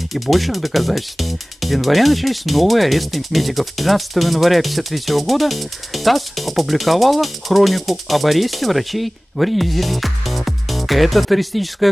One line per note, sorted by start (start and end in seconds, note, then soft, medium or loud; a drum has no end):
0.00 closed hi-hat soft
0.11 closed hi-hat medium
0.22 closed hi-hat soft
0.33 0.49 E2 medium
0.33 open hi-hat loud
0.44 closed hi-hat soft
0.54 closed hi-hat medium
0.65 closed hi-hat soft
0.76 0.92 E2 medium
0.76 open hi-hat loud
0.87 closed hi-hat soft
0.97 closed hi-hat medium
1.08 closed hi-hat soft
1.19 1.35 E2 loud
1.19 open hi-hat loud
1.30 closed hi-hat soft
1.41 closed hi-hat medium
1.52 closed hi-hat soft
1.62 1.78 E2 loud
1.62 open hi-hat loud
1.73 closed hi-hat soft
1.84 closed hi-hat medium
1.95 open hi-hat medium
2.05 2.21 E2 medium
2.05 open hi-hat loud
2.16 closed hi-hat soft
2.27 closed hi-hat medium
2.38 closed hi-hat soft
2.49 2.64 E2 medium
2.49 open hi-hat loud
2.59 closed hi-hat soft
2.70 closed hi-hat medium
2.70 shaker medium
2.81 closed hi-hat soft
2.81 shaker soft
2.92 3.08 D2 loud
2.92 open hi-hat loud
3.03 closed hi-hat soft
3.03 shaker medium
3.13 closed hi-hat medium
3.13 shaker medium
3.24 closed hi-hat soft
3.24 shaker soft
3.35 3.51 D2 loud
3.35 open hi-hat loud
3.46 closed hi-hat soft
3.46 shaker medium
3.57 closed hi-hat medium
3.57 shaker medium
3.67 closed hi-hat soft
3.67 shaker soft
3.78 3.94 D2 medium
3.78 open hi-hat loud
3.89 closed hi-hat soft
3.89 shaker medium
4.00 closed hi-hat medium
4.00 shaker medium
4.10 closed hi-hat soft
4.10 shaker soft
4.21 4.37 D2 medium
4.21 open hi-hat loud
4.32 closed hi-hat soft
4.32 shaker medium
4.43 closed hi-hat medium
4.43 shaker medium
4.54 closed hi-hat soft
4.54 shaker soft
4.64 4.80 D2 loud
4.64 open hi-hat loud
4.75 closed hi-hat soft
4.75 shaker medium
4.86 closed hi-hat medium
4.86 shaker medium
4.97 closed hi-hat soft
4.97 shaker soft
5.08 5.23 D2 loud
5.08 open hi-hat loud
5.18 closed hi-hat soft
5.18 shaker medium
5.29 closed hi-hat medium
5.29 shaker medium
5.40 open hi-hat medium
5.40 shaker soft
5.51 5.67 D2 medium
5.51 open hi-hat loud
5.62 closed hi-hat soft
5.62 shaker medium
5.72 closed hi-hat medium
5.72 shaker medium
5.83 closed hi-hat soft
5.83 shaker soft
5.94 6.10 D2 medium
5.94 open hi-hat loud
6.05 closed hi-hat soft
6.05 shaker medium
6.16 closed hi-hat loud
6.16 shaker medium
6.26 closed hi-hat soft
6.26 shaker soft
6.37 6.53 D2 loud
6.37 open hi-hat loud
6.48 closed hi-hat soft
6.48 shaker medium
6.59 closed hi-hat loud
6.59 shaker medium
6.69 closed hi-hat soft
6.69 shaker soft
6.80 6.96 D2 loud
6.80 open hi-hat loud
6.91 closed hi-hat soft
6.91 shaker medium
7.02 closed hi-hat medium
7.02 shaker medium
7.13 closed hi-hat soft
7.13 shaker soft
7.23 7.39 D2 medium
7.23 open hi-hat loud
7.34 closed hi-hat soft
7.34 shaker medium
7.45 closed hi-hat loud
7.45 shaker medium
7.56 closed hi-hat soft
7.56 shaker soft
7.67 7.82 D2 medium
7.67 open hi-hat loud
7.77 closed hi-hat soft
7.77 shaker medium
7.88 closed hi-hat loud
7.88 shaker medium
7.99 closed hi-hat soft
7.99 shaker soft
8.10 8.26 D2 loud
8.10 open hi-hat loud
8.21 closed hi-hat soft
8.21 shaker medium
8.31 closed hi-hat loud
8.31 shaker medium
8.42 closed hi-hat soft
8.42 shaker soft
8.53 8.69 D2 loud
8.53 open hi-hat loud
8.64 closed hi-hat soft
8.64 shaker medium
9.61 kick loud
9.61 closed hi-hat loud
9.61 crash loud
9.61 shaker soft
9.72 closed hi-hat soft
9.72 shaker soft
9.82 9.98 B1 loud
9.82 open hi-hat loud
9.93 closed hi-hat soft
9.93 shaker medium
10.04 kick loud
10.04 clap loud
10.04 closed hi-hat loud
10.04 shaker medium
10.15 closed hi-hat soft
10.15 shaker soft
10.26 10.42 B1 loud
10.26 open hi-hat loud
10.36 closed hi-hat soft
10.36 shaker medium
10.47 kick loud
10.47 closed hi-hat loud
10.47 shaker medium
10.58 closed hi-hat soft
10.58 shaker soft
10.69 10.85 B1 medium
10.69 open hi-hat loud
10.80 closed hi-hat soft
10.80 shaker medium
10.90 kick loud
10.90 clap loud
10.90 closed hi-hat loud
10.90 shaker medium
11.01 closed hi-hat soft
11.01 shaker soft
11.12 11.25 B1 medium
11.12 open hi-hat loud